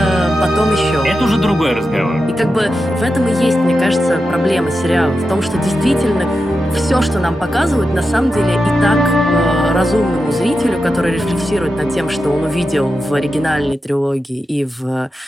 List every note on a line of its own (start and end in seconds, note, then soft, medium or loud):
0.00 2.47 D#2 medium
0.00 2.63 D#2 medium
0.00 0.38 A#2 soft
0.00 1.70 D#3 medium
0.00 2.71 D#3 medium
0.00 1.67 A#3 medium
0.00 2.18 A#3 soft
0.00 1.69 D#4 medium
0.00 1.67 G4 medium
0.00 2.19 G4 medium
0.00 2.15 D#5 medium
0.00 2.35 G5 medium
0.00 2.14 D#6 medium
0.00 2.20 D#6 medium
0.13 0.19 D#3 soft
0.20 0.28 D#3 soft
0.20 0.62 D#4 soft
0.20 1.94 D#4 soft
0.29 0.36 D#3 soft
0.37 0.43 D#3 soft
0.44 0.51 D#3 soft
0.44 2.71 G4 soft
0.44 0.87 G4 soft
0.52 0.59 D#3 soft
0.61 0.66 D#3 soft
0.67 0.73 D#3 soft
0.72 0.82 D#3 soft
0.72 1.11 A#4 soft
0.72 1.21 A#4 soft
0.83 0.89 D#3 soft
0.91 0.97 D#3 soft
0.96 1.04 D#3 medium
0.96 1.36 G4 soft
0.96 1.44 D#5 soft
1.06 1.12 D#3 medium
1.14 1.20 D#3 medium
1.21 1.27 D#3 medium
1.21 1.60 A#4 soft
1.21 1.69 A#4 soft
1.28 1.36 D#3 soft
1.37 1.43 D#3 medium
1.45 1.50 D#3 medium
1.45 1.85 G4 soft
1.45 2.71 D#5 soft
1.52 1.58 D#3 medium
1.60 1.66 D#3 medium
1.67 1.74 D#3 medium
1.67 2.63 A#3 medium
1.67 2.68 A#4 medium
1.67 2.71 A#4 soft
1.67 2.10 A#4 soft
1.73 1.81 D#3 medium
1.73 2.65 A#3 medium
1.83 1.90 D#3 medium
1.91 1.97 D#3 medium
1.91 2.42 D#4 soft
1.91 2.34 G4 soft
1.98 2.04 D#3 medium
2.05 2.12 D#3 medium
2.14 2.20 D#3 medium
2.19 2.27 D#3 medium
2.19 2.71 A#3 soft
2.19 2.58 D#4 soft
2.28 2.35 D#3 medium
2.36 2.42 D#3 medium
2.43 2.67 A#2 soft
2.43 2.50 D#3 medium
2.43 2.71 D#4 soft
2.51 2.58 D#3 medium
2.59 2.66 D#3 medium
2.66 5.49 F2 medium
2.66 3.52 F2 medium
2.66 5.57 F3 medium
2.66 2.89 A3 medium
2.66 4.59 C4 medium
2.66 4.60 C4 medium
2.66 2.89 F4 medium
2.66 4.58 C5 medium
2.66 2.90 C6 soft
2.91 5.06 C4 soft
2.91 3.15 C4 soft
2.91 3.16 A4 soft
2.91 3.17 A5 soft
3.00 3.51 C3 soft
3.15 3.39 A3 soft
3.15 4.82 F4 soft
3.15 3.39 F4 medium
3.15 3.40 C6 soft
3.32 3.83 C4 soft
3.39 3.64 C4 soft
3.39 5.56 A4 soft
3.39 3.63 A4 soft
3.39 3.65 A5 soft
3.62 4.48 F2 medium
3.62 3.85 A3 soft
3.62 4.08 C4 medium
3.62 3.85 F4 soft
3.62 4.15 F4 soft
3.62 4.10 C5 soft
3.62 3.87 C6 medium
3.86 4.11 C4 soft
3.86 4.11 A4 soft
3.86 4.34 F5 soft
3.92 4.13 A5 soft
3.96 4.46 A4 soft
4.10 4.35 A3 soft
4.10 4.58 D4 medium
4.10 4.35 F4 soft
4.16 4.37 C6 medium
4.27 4.77 F4 soft
4.35 4.59 C4 soft
4.35 4.59 A4 soft
4.35 5.57 F5 medium
4.35 4.61 A5 soft
4.57 5.42 F2 medium
4.57 5.53 A3 medium
4.57 4.81 A3 soft
4.57 5.53 A3 medium
4.57 5.09 C4 soft
4.57 5.06 C4 medium
4.57 4.81 F4 soft
4.57 5.34 A4 medium
4.57 5.57 C5 medium
4.61 4.82 C6 medium
4.83 5.06 C4 soft
4.83 5.28 F4 soft
4.83 5.06 A4 soft
4.83 5.07 A5 soft
4.90 5.40 C3 soft
5.06 5.29 A3 soft
5.06 5.57 C4 soft
5.06 5.53 D4 medium
5.06 5.29 F4 soft
5.06 5.30 C6 soft
5.22 5.53 C4 medium
5.30 5.53 C4 medium
5.30 5.57 F4 soft
5.30 5.53 A4 medium
5.30 5.54 A5 soft
5.51 8.29 D#2 medium
5.51 6.36 D#2 medium
5.51 8.38 D#3 medium
5.51 6.93 G3 medium
5.51 6.94 G3 medium
5.51 5.75 D#4 medium
5.51 5.99 D#4 medium
5.51 6.89 G4 medium
5.51 5.75 G4 medium
5.51 5.75 G5 medium
5.76 7.86 A#3 soft
5.76 6.01 D4 soft
5.76 6.01 A#4 soft
5.76 6.00 A#5 medium
5.83 6.33 A#2 soft
5.99 6.47 D4 medium
5.99 6.24 D#4 medium
5.99 6.24 G4 medium
5.99 6.23 G5 medium
6.16 6.65 D4 medium
6.23 6.47 D4 medium
6.23 8.37 G4 soft
6.23 6.47 A#4 soft
6.23 6.46 A#5 medium
6.46 7.29 D#2 medium
6.46 6.93 C4 medium
6.46 6.69 D#4 medium
6.46 6.96 G4 soft
6.46 6.69 G4 medium
6.46 6.92 A#4 medium
6.46 6.68 G5 soft
6.70 6.94 D4 medium
6.70 6.94 A#4 medium
6.70 7.16 D5 medium
6.70 6.93 A#5 medium
6.77 7.27 A#4 soft
6.93 7.41 A#3 medium
6.93 7.17 D#4 medium
6.93 7.17 G4 medium
6.93 7.39 A#4 medium
6.93 7.17 G5 medium
7.09 7.59 G4 soft
7.16 7.40 D4 soft
7.16 7.40 A#4 soft
7.16 11.07 D5 medium
7.16 7.40 A#5 medium
7.39 8.23 D#2 medium
7.39 7.87 C4 medium
7.39 7.90 D4 soft
7.39 7.61 D#4 medium
7.39 7.61 G4 medium
7.39 9.27 A#4 medium
7.39 7.61 G5 medium
7.62 7.87 D4 medium
7.62 7.86 A#4 medium
7.62 7.86 A#5 soft
7.71 8.21 A#2 soft
7.86 8.33 A#3 medium
7.86 11.24 A#3 soft
7.86 8.10 D#4 medium
7.86 8.10 G4 medium
7.86 8.10 G5 medium
8.03 8.34 D4 medium
8.09 8.33 D4 soft
8.09 8.33 A#4 medium
8.09 8.33 A#5 soft
8.31 11.15 A#1 medium
8.31 9.17 A#1 medium
8.31 11.24 A#2 medium
8.31 8.55 A#3 medium
8.31 9.71 D4 medium
8.31 8.80 D4 medium
8.31 8.55 F4 medium
8.31 9.70 D5 loud
8.31 8.55 C6 medium
8.36 9.72 D4 medium
8.55 10.70 F3 soft
8.55 8.80 C4 medium
8.55 8.80 D4 medium
8.55 8.79 A#5 soft
8.65 9.15 F2 soft
8.79 9.04 A#3 medium
8.79 9.27 A#3 medium
8.79 10.47 C4 soft
8.79 9.04 F4 medium
8.79 9.03 C6 medium
8.97 9.47 C4 soft
9.03 9.28 C4 soft
9.03 9.28 D4 soft
9.03 11.24 F4 medium
9.03 9.27 A#5 soft
9.25 10.11 A#1 medium
9.25 9.50 A#3 medium
9.25 9.74 C4 medium
9.25 9.78 F4 soft
9.25 9.50 F4 medium
9.25 9.74 A#4 soft
9.25 9.48 C6 soft
9.50 9.76 C4 soft
9.50 9.75 D4 soft
9.50 9.99 C5 soft
9.50 9.74 A#5 soft
9.60 10.10 A#4 soft
9.72 9.99 A#3 soft
9.72 10.23 C4 medium
9.72 11.19 D4 medium
9.72 9.99 F4 soft
9.72 10.22 A#4 soft
9.72 10.24 C5 medium
9.72 9.97 C6 soft
9.92 10.43 F4 soft
9.97 10.23 C4 soft
9.97 10.23 D4 soft
9.97 12.41 C5 soft
9.97 10.22 A#5 soft
10.22 11.08 A#1 medium
10.22 10.95 A#3 medium
10.22 10.46 A#3 soft
10.22 10.96 A#3 medium
10.22 10.74 C4 soft
10.22 10.46 F4 soft
10.22 10.98 A#4 medium
10.22 11.24 A#4 soft
10.22 10.45 C6 soft
10.47 10.95 C4 soft
10.47 10.72 C4 soft
10.47 10.71 D4 soft
10.47 10.71 A#5 soft
10.56 11.07 F2 soft
10.71 11.24 F3 soft
10.71 10.96 A#3 soft
10.71 10.96 F4 soft
10.71 10.95 C6 soft
10.88 11.20 C4 soft
10.95 11.20 A3 medium
10.95 11.21 A3 soft
10.95 11.20 C4 soft
10.95 11.69 C4 soft
10.95 11.18 D4 soft
10.95 11.22 A4 medium
10.95 11.20 A#5 soft
11.19 13.73 C2 soft
11.19 12.06 C2 medium
11.19 13.73 C3 medium
11.19 13.64 G3 medium
11.19 13.61 G3 medium
11.19 11.42 D4 soft
11.19 13.59 D#4 medium
11.19 11.43 D#4 soft
11.19 13.64 G4 medium
11.19 11.43 D#5 soft
11.44 13.61 G3 soft
11.44 11.68 C4 soft
11.44 11.68 D4 soft
11.44 11.70 G5 soft
11.53 12.05 G2 soft
11.70 13.37 C4 soft
11.70 11.92 D4 soft
11.70 11.93 D#4 soft
11.70 11.94 D#5 soft
11.85 12.37 C4 soft
11.93 12.17 C4 soft
11.93 12.16 D4 soft
11.93 13.73 D#4 soft
11.93 12.18 G5 soft
12.17 13.03 C2 medium
12.17 12.40 D4 soft
12.17 12.40 D#4 soft
12.17 12.70 D#4 soft
12.17 12.65 D5 soft
12.17 12.41 D#5 soft
12.42 12.66 C4 soft
12.42 12.65 D4 soft
12.42 12.90 C5 soft
12.42 12.67 G5 soft
12.50 13.02 D5 soft
12.66 12.90 D4 soft
12.66 12.91 D#4 soft
12.66 13.14 D5 soft
12.66 12.91 D#5 soft
12.83 13.34 D#4 soft
12.90 13.15 C4 soft
12.90 13.14 D4 soft
12.90 13.73 C5 soft
12.90 13.15 G5 soft
13.15 13.73 C2 soft
13.15 13.67 C4 soft
13.15 13.37 D4 soft
13.15 13.38 D#4 soft
13.15 13.73 D5 soft
13.15 13.39 D#5 soft
13.38 13.73 C4 soft
13.38 13.64 C4 soft
13.38 13.63 D4 soft
13.38 13.64 G5 soft
13.48 13.73 G2 soft
13.62 13.73 G3 soft
13.62 13.73 D4 soft
13.62 13.73 D#4 soft
13.62 13.73 D#5 soft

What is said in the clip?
потом еще. Это уже другой разговор. И как бы в этом и есть, мне кажется, проблема сериала. В том, что действительно все, что нам показывают, на самом деле и так э, разумному зрителю, который рефлексирует над тем, что он увидел в оригинальной трилогии и в